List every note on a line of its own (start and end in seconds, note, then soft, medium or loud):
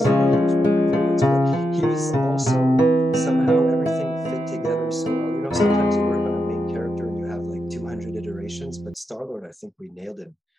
0.04 0.33 C#3 medium
0.04 0.32 F3 medium
0.04 0.63 G#3 medium
0.04 1.19 C#4 medium
0.33 0.92 F3 medium
0.64 1.22 G#3 medium
0.93 1.18 F3 medium
1.22 1.52 C#3 medium
1.53 1.82 F3 medium
1.83 2.14 D#3 medium
2.13 2.45 C#3 medium
2.46 2.79 C3 medium
2.79 3.46 E3 medium
3.14 4.24 C4 medium
3.48 4.64 E3 soft
3.86 5.44 E4 medium
4.25 5.05 C4 soft
4.65 5.44 E3 soft
5.06 5.44 C4 medium
5.50 8.94 F2 medium
5.55 8.94 F3 soft
5.60 8.94 G#3 medium
5.65 8.94 C4 soft
5.70 8.94 G#4 soft